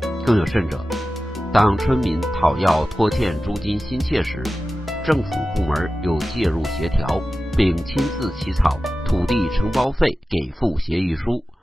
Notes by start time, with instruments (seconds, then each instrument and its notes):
Already playing: 808-style bass D2, ambient pad F#3 E4 B4
0.02 grand piano F#3 B3 E4 C#5, closed hi-hat
0.27 closed hi-hat
0.47 808-style bass D2, kick, closed hi-hat
0.72 closed hi-hat
0.90 grand piano B4, snare, closed hi-hat
1.16 closed hi-hat
1.35 grand piano F#3 B3 E4, ambient pad A4, closed hi-hat
1.59 808-style bass D2, kick, closed hi-hat
1.78 grand piano A4, closed hi-hat
2.03 808-style bass D2, kick, closed hi-hat
2.23 grand piano B4, closed hi-hat
2.48 808-style bass A2
2.67 snare, closed hi-hat
2.91 closed hi-hat
3.11 808-style bass C2, grand piano B2 E3 D4 C5, ambient pad E3 D4 C5, kick, open hi-hat
3.56 closed hi-hat
3.80 closed hi-hat
4.00 808-style bass C2, kick, closed hi-hat
4.25 closed hi-hat
4.45 snare, closed hi-hat
4.69 closed hi-hat
4.88 grand piano E5, closed hi-hat
5.12 808-style bass G2, kick, closed hi-hat
5.32 grand piano F#5, closed hi-hat
5.56 808-style bass C2, kick, closed hi-hat
5.76 closed hi-hat
6.20 snare, closed hi-hat
6.44 808-style bass C2, kick, closed hi-hat
6.64 grand piano E5, open hi-hat
7.08 808-style bass B1, grand piano D3 A3 C#4 C#5, ambient pad D3 B3 A4, kick, closed hi-hat
7.33 closed hi-hat
7.53 808-style bass B1, kick, closed hi-hat
7.78 closed hi-hat
7.96 grand piano B4, snare, closed hi-hat
8.22 closed hi-hat
8.41 808-style bass D2, kick, closed hi-hat, open hi-hat
8.56 closed hi-hat
8.65 kick
8.71 closed hi-hat
8.84 grand piano D5, closed hi-hat
9.09 808-style bass B1, kick, closed hi-hat
9.29 grand piano B4, closed hi-hat
9.73 snare, closed hi-hat